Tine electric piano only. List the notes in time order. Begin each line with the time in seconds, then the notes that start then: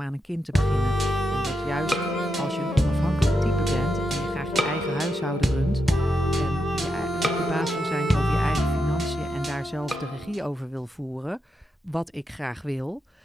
0.53 G3 F4 A4
0.59 A#4
1.87 F3 G3
1.91 A4 C5
3.20 G3 F4 A4
3.26 A#4
4.53 G3 F4
4.57 A4 A#4
5.86 F3 E4 G4
5.92 G#4
5.99 A4
7.19 F3 E5
7.23 G4 G#4
7.32 A4
8.53 D3 C4
8.57 F4 E5
9.87 D3 C4 E5
9.92 F4